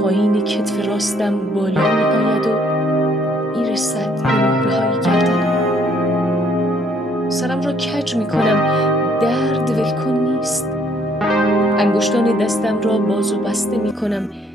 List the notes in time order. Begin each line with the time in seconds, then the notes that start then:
Already playing: G#3 D#4 G4 C5
1.76 D#3 C4
1.82 G4 D#5
4.25 C3 C4 A#4
4.29 E5
5.05 F3 C4
5.11 G#4 D#5
8.33 D#3 C4
8.39 G4 D#5
11.21 G#3 D#4
11.27 G4 C5